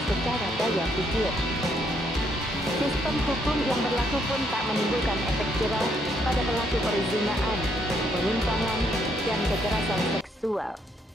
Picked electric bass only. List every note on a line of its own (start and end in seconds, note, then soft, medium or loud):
0.08 0.28 E2 loud
0.45 0.55 A2 medium
0.69 0.81 E2 loud
0.97 1.17 E2 medium
1.36 1.57 E2 medium
1.62 1.83 E2 loud
1.88 2.08 E2 medium
2.15 2.35 D2 loud
2.54 2.64 F#2 medium
2.79 2.90 D2 loud
3.07 3.27 D2 medium
3.45 3.65 D2 medium
3.71 3.91 D2 loud
3.97 4.18 C2 medium
4.24 4.44 C2 loud
4.62 4.72 D2 medium
4.88 4.99 C2 medium
5.16 5.26 C2 medium
5.28 5.48 D2 loud
5.54 5.74 D2 medium
5.81 6.04 D2 medium
6.07 6.30 C2 medium
6.32 6.52 B1 loud
6.71 6.81 D#2 medium
6.98 7.08 B1 loud
7.24 7.44 B1 medium
7.63 7.83 B1 loud
7.89 8.09 B1 loud
8.14 8.35 B1 medium
8.41 8.61 E2 loud
8.80 8.90 A2 medium
9.05 9.15 E2 loud
9.30 9.51 E2 medium
9.71 9.91 E2 medium
9.95 10.16 E2 loud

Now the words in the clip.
secara daya pikir. Sistem hukum yang berlaku pun tak menimbulkan efek jerah pada pelaku perzinaan, penyimpangan, dan kekerasan seksual.